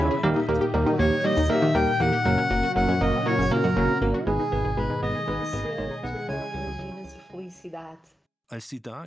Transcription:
Already playing: C#3 E3 G#3 E4 G#4
0.00 C#4 E4 G#4 C#5 B5
0.11 G#4
0.23 D#2 A#2 D#3 G3 A#3 D#4 G4 A#4
0.36 D#4
0.49 D#2 A#3 D#4 G4 A#4
0.61 G4
0.74 D#2 G3 A#3 D#4 G4 A#4
0.87 D#3 D#4
0.99 D#2 A#3 D#4 G4 C#5
1.24 G3 A#3 D#4 G4 C#5 D#5
1.37 D#2 D#4
1.50 A#3 D#4 G4 A#4 E5
1.62 D#3 G4
1.75 D#2 G3 A#3 D#4 G4 A#4 G5
2.00 E2 A#3 D#4 G4 A#4 F#5
2.13 G4
2.25 F#1 C#3 F#3 A#3 C#4 F#4 A#4
2.38 C#4
2.50 F#1 A#3 C#4 F#4 A#4
2.63 F#4
2.76 F#1 F#3 A#3 C#4 F#4 A#4 F#5
2.88 F#2 C#4
3.01 F#1 A#3 C#4 F#4 A#4 D#5
3.26 F#3 A#3 C#4 F#4 A#4 C#5
3.39 F#1 C#4
3.51 A#3 C#4 F#4 A#4
3.64 F#2 F#4
3.76 F#1 F#3 A#3 C#4 F#4 A#4
4.02 G#1 A#3 C#4 F#4 A#4
4.14 F#4
4.27 G#1 B2 D#3 G#3 B3 D#4 G#4 B4
4.40 D#4
4.52 G#1 B3 D#4 G#4 B4
4.65 G#1 G#4
4.77 G#1 G#3 B3 D#4 G#4 B4
4.90 G#2 D#4
5.03 G#1 B3 D#4 G#4 B4 D#5
5.15 G#4
5.28 G#1 G#3 B3 D#4 G#4 B4
5.40 D#4
5.53 G#1 B3 D#4 G#4 B4
5.66 G#4
5.78 G#1 G#3 B3 D#4 G#4 C#5
5.91 D#4
6.03 B1 B3 D#4 G#4 B4 F#5
6.16 G#4
6.29 C#2 C#3 E3 G#3 C#4 E4 G#4 C#5 G#5
6.41 E4
6.54 C#2 C#4 E4 G#4 C#5
6.66 C#2 G#4
6.79 C#2 G#3 C#4 E4 G#4 C#5
6.92 C#3 E4
7.04 C#2 C#4 E4 G#4 C#5
7.17 G#4
7.29 C#2 G#3 C#4 E4 G#4 D#5
7.42 E4
7.54 C#2 C#4 E4 G#4 C#5
7.67 G#4
7.80 C#2 G#3 C#4 E4 G#4 C#5
7.92 E4
8.05 B1 C#4 E4 G#4 C#5
8.18 G#4

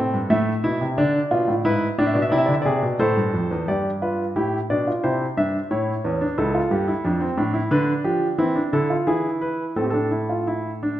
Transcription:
Already playing: A2 C4 A4
0.14 G2
0.30 A2 A3 E5
0.64 B2 E4
0.81 C3
0.98 D3 D4 D5
1.31 B2 F4
1.48 A2
1.65 G#2 E4 B4
1.98 A2 D4 D5
2.07 E5
2.14 B2 D5
2.22 E5
2.30 C3 E4 D5
2.38 E5
2.46 D3 D5
2.54 E5
2.62 C3 G#4 D5
2.83 B2
2.99 A2 A4 C5
3.17 G2
3.34 F2
3.51 E2
3.68 G2 G4 D5
4.02 F4 B4
4.36 A2 E4 G4
4.70 B2 D4 D5
4.87 F4
5.04 C3 E4 C5
5.37 G2 D4 E5
5.71 A2 E4 C#5
6.05 E2 C#4
6.21 D4
6.38 C#2 E4 A4
6.55 F4
6.71 G2 G4
6.88 E4
7.05 F2 D4
7.21 C4
7.37 A2 D4
7.54 E4
7.71 D3 D4 B4
8.04 F3 G4
8.38 E3 C4 E4
8.56 D4
8.73 D3 E4 A4
8.90 F4
9.07 E3 E4 G#4
9.41 B4
9.76 A2 C4 A4
9.84 G4
9.90 D4 A4
10.11 E4
10.30 F4
10.47 E4
10.83 D4

